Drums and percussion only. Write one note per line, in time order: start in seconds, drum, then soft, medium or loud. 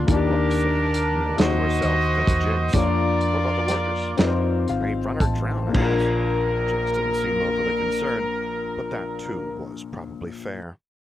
0.08 kick medium
0.08 closed hi-hat medium
0.51 closed hi-hat soft
0.94 closed hi-hat medium
1.38 snare medium
1.38 closed hi-hat medium
1.82 closed hi-hat soft
2.27 kick medium
2.27 closed hi-hat medium
2.73 kick medium
2.73 closed hi-hat medium
3.21 closed hi-hat soft
3.68 snare soft
3.68 closed hi-hat medium
4.18 snare medium
4.18 closed hi-hat medium
4.68 closed hi-hat soft
5.20 kick medium
5.20 closed hi-hat medium
5.74 kick medium
5.74 crash medium